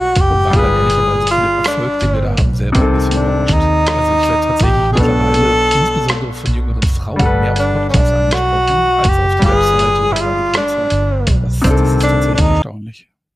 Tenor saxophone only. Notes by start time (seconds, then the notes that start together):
Already playing: F#4
0.20 G4
0.57 G#4
1.31 F4
1.68 D4
3.15 D4
3.53 D#4
4.63 G4
4.93 G#4
5.01 A4
7.59 D4
7.89 C#4
7.97 D4
8.34 F#4
9.08 G4
9.46 G#4
10.12 E4
10.20 F4
10.57 D4
12.04 D4
12.35 D4
12.41 D#4